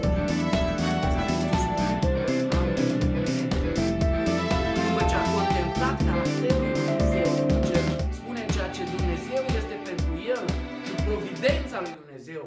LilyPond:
<<
  \new Staff \with { instrumentName = "String section" } { \time 4/4 \key e \minor \tempo 4 = 121 r8 <d' d''>16 <e' e''>8. <fis' fis''>8 r16 <e' e''>16 r16 <d' d''>8. r8 | r1 | r8 <d' d''>16 <e' e''>8. <f' f''>8 r16 <e' e''>16 r16 <g' g''>8. r8 | r1 |
r1 | r1 | }
  \new Staff \with { instrumentName = "Clean electric guitar" } { \time 4/4 \key e \minor r16 <a d' g'>16 <a d' a'>16 r8 <a d' g'>16 <a d' g'>16 r8 <a d' g'>16 r4 <a d' g'>16 r16 | r16 <d' e' b'>16 <d' e' c''>16 r8 <d' e' b'>16 <d' e' b'>16 r8 <d' e' b'>16 r8. <d' e' b'>16 <a e' g'>16 r16 | r16 <a e' g'>16 <a e' a'>16 r8 <a e' g'>16 <a e' g'>16 r8 <a e' g'>16 r4 <a e' g'>16 r16 | r16 <d' g' c''>16 <d' g' d''>16 r8 <d' g' c''>16 <d' g' c''>16 r8 <d' g' c''>16 r4 <d' g' c''>16 r16 |
r1 | r1 | }
  \new Staff \with { instrumentName = "Tine electric piano" } { \time 4/4 \key e \minor d''4 e''4 g''4 a''4 | c''2~ c''8 r4 e''8 | e''4 f''4 a''4. r8 | r4 c''8. e''16 d''8. c''8 r8. |
r1 | r1 | }
  \new Staff \with { instrumentName = "Tine electric piano" } { \time 4/4 \key e \minor <fis g a d'>2~ <fis g a d'>8 <g a d' fis'>8 r4 | r4. <b, e d'>8 r4. <g a e'>8 | r1 | <g c' e'>4. <g c' e'>8 r2 |
r1 | r1 | }
  \new Staff \with { instrumentName = "String section" } { \time 4/4 \key e \minor <e d' e' a'>1 | <b, e g>2.~ <b, e g>8 <f g' a'>8~ | <f g' a'>1 | <d c'>1 |
<e, b, a d' fis' g'>1 | <c b e'>2.~ <c b e'>8 <f, e a g'>8 | }
  \new Staff \with { instrumentName = "Fingered electric bass" } { \clef bass \time 4/4 \key e \minor e,,8 e,8 e,,8 e,8 e,,8 e,8 bes,,8 b,,8 | c,8 c8 c,8 c8 c,8 c8 e,,8 f,,8~ | f,,8 f,8 f,,8 f,8 f,,8 f,8 c,8 cis,8 | d,8 d8 d,8 d8 d,8 d8 d,8 ees,8 |
r1 | r1 | }
  \new DrumStaff \with { instrumentName = "Drums" } \drummode { \time 4/4 <hh bd>8 hho16 hh16 <hh bd sn>8 hho16 <hh sn>16 <hh bd>8 hho16 hh16 <hh bd sn>8 hho16 hh16 | <hh bd>8 hho16 hh16 <hh bd sn>8 hho16 <hh sn>16 <hh bd>8 hho16 hh16 <hh bd sn>8 hho16 hh16 | <hh bd>8 hho16 hh16 <hh bd sn>8 hho16 <hh sn>16 <hh bd>8 hho16 hh16 <hh bd sn>8 hho16 hh16 | <hh bd>8 hho16 hh16 <hh bd sn>8 hho16 <hh sn>16 <hh bd>8 hho16 hh16 <hh bd sn>16 sn16 <hho sn>16 <hh sn>16 |
<hh bd>8. hh16 <hh bd sn>8. <hh sn>16 <hh bd>8. hh16 <hh bd sn>8. hh16 | <hh bd>8. hh16 <hh bd sn>8. <hh sn>16 <hh bd>8. hh16 <hh bd sn>8. hh16 | }
>>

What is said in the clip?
meu? Psalmistul spune, am încredere. După ce a contemplat caracterul lui Dumnezeu, după ce spune ceea ce Dumnezeu este pentru el și providența lui Dumnezeu